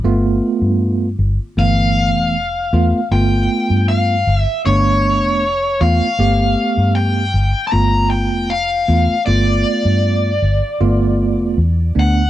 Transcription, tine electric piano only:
X:1
M:4/4
L:1/8
Q:1/4=78
K:Gmix
V:1 name="Tine electric piano"
[A,B,F]3 z [E,A,B,]2 z [A,B,F] | [A,B,F]3 z [A,B,D]2 z [A,B,F] | [A,B,G]3 z [A,B,F]2 z [A,B,F] | [A,B,F]3 z [A,B,F]2 z [A,B,D] |]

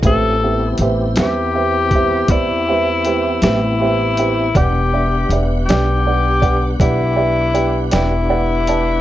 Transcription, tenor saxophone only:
X:1
M:12/8
L:1/8
Q:3/8=53
K:Em
V:1 name="Tenor saxophone"
A2 z G3 E3 E3 | G2 z G3 E3 E3 |]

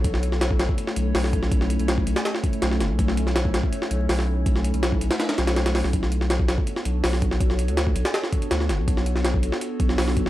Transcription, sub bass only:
X:1
M:4/4
L:1/16
Q:1/4=163
K:Amix
V:1 name="Sub bass" clef=bass
B,,,6- B,,, z3 B,,,2 B,,,4 | B,,,3 B,,,3 B,,, z4 z B,,,2 F,,, B,,,- | B,,,6- B,,, z3 B,,,2 B,,,4 | B,,,3 B,,,3 B,,, z3 B,,,4- B,,, B,,,- |
B,,,6- B,,, z3 B,,,2 B,,,4 | B,,,3 D,,3 B,,, z4 z D,,2 F,,, B,,,- | B,,,6- B,,, z3 B,,,2 B,,,4 |]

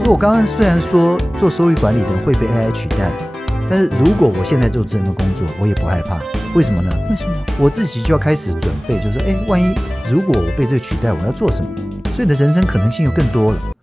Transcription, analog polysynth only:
X:1
M:4/4
L:1/16
Q:1/4=105
K:Ador
V:1 name="Analog polysynth"
z2 [CEFA]2 z [CEFA]3 z [CEFA]3 z [CEFc]2 z | [CEGB]3 z [CEGB]2 z [CEGc]3 z [CEGA]2 z [CEGB]2 | z2 G2 A2 c2 e d2 c3 e2- | e2 d2 A2 B2 G4 z3/2 ^d/2 e2 |
d e e3 d c2 d c A3 E3- | E3 z3 e2 d e e3 d B2 |]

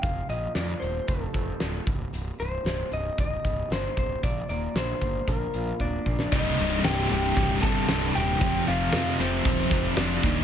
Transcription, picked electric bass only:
X:1
M:4/4
L:1/8
Q:1/4=115
K:Cdor
V:1 name="Picked electric bass" clef=bass
F,,, B,,, F,, E,,, F,,, F,,, D,,, C,,, | C,,, C,,, C,,, C,,, C,,, C,,, G,,, C,,, | B,,, E,,, B,,, G,,, B,,, B,,, D,,, B,,, | C,,, C,,, C,,, C,,, C,,, G,,, C,,, E,,, |
F,,, F,,, F,, F,,, E,,, F,,, F,,, E,,, |]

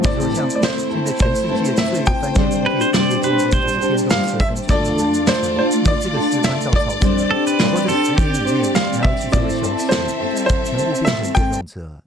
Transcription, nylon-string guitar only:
X:1
M:4/4
L:1/8
Q:"Swing 16ths" 1/4=103
K:Am
V:1 name="Nylon-string guitar"
[A,,E,A,CEA] [A,CEA] [A,CEA] [A,CEA]2 [A,CEA] [A,CEA]2 | [G,DGc] [DGc] [G,DGc] [DGc]2 [DGc] [G,DGc]2 | [D,A,DFA] [DFA] [A,DFA] [DFA]2 [DFA] [A,DFA]2 | [G,DGc] [DGc] [G,DGc] [DGc]2 [DGc] [G,DGc]2 |
[A,,E,A,CAc] [A,CAc] [A,CAc] [A,CAc]2 [A,CAc] [A,CAc]2 |]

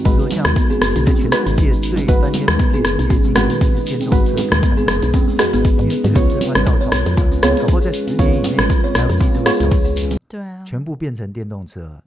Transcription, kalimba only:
X:1
M:4/4
L:1/16
Q:"Swing 16ths" 1/4=118
K:G#dor
V:1 name="Kalimba"
G, z2 G, B, G z2 C G, D D, z4 | G, z2 G, B, G z2 C G, D D, z4 | G, z2 G, B, G z2 C G, G B, z4 | C z2 C E c z2 E C G G, z4 |
C z2 C E c z2 E C G G, z4 |]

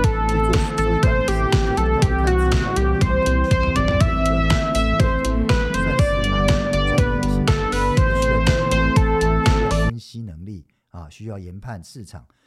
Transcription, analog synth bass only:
X:1
M:4/4
L:1/16
Q:1/4=121
K:Ador
V:1 name="Analog synth bass" clef=bass
A,,,4- A,,, z A,,,2 A,,,2 A,,,2 A,,,2 B,,,2 | C,,4- C,, z C,,2 C,,2 C,,2 C,,2 G,,,2 | A,,,4- A,,, z A,,,2 A,,,2 A,,,2 A,,,2 F,,,2 | G,,,4- G,,, z G,,,2 G,,,2 G,,,2 G,,,2 G,,,2 |
A,,,4- A,,, z A,,,2 A,,,2 A,,,2 A,,,2 A,,,2 |]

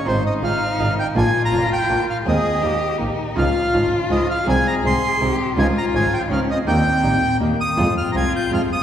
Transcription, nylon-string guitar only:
X:1
M:3/4
L:1/16
Q:1/4=164
K:Ebmix
V:1 name="Nylon-string guitar"
[C,E,A,CF] z3 [C,E,A,CF]2 z2 [C,E,A,CF]2 z2 | [=D,B,=DF] z3 [D,B,DF]2 z2 [D,B,DF]2 z2 | [E,A,C] z3 [E,B,EG]2 z2 [E,B,EG]2 z2 | [D,F,A,EF] z3 [D,F,A,EF]2 z2 [D,F,A,EF]2 z2 |
[C,E,A,CA] z3 [C,E,A,CA]2 z2 [C,E,A,CA]2 z2 | [D,F,A,EF] z3 [D,F,A,EF]2 z2 [D,F,A,EF]2 z2 | [E,B,EG] z3 [E,B,EG]2 z2 [E,B,EG]2 z2 | [K:Fm] [C,F,A,CF] z3 [C,F,A,CF]2 z2 [C,F,A,CF]2 z2 |]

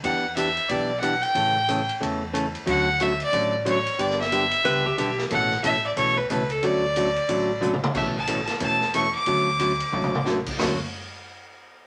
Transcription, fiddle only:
X:1
M:4/4
L:1/8
Q:"Swing" 1/4=182
K:D
V:1 name="Fiddle"
f2 e2 d2 f g- | g3 z4 z | f2 e d2 z c2 | d e6 z |
f2 e d c B B A | d6 z2 | e a2 z a2 c' d'- | d'6 z2 |
z8 |]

